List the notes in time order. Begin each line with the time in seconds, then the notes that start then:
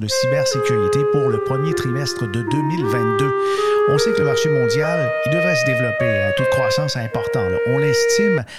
0.09 C5
0.51 G#4
1.30 G4
1.71 F4
2.47 D#4
2.83 G4
3.57 G#4
3.97 A#4
4.84 D#5
5.99 C#5
6.38 C5
7.13 A#4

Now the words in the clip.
de cybersécurité pour le premier trimestre de 2022. On sait que le marché mondial, il devrait se développer à un de croissance important. On l'estime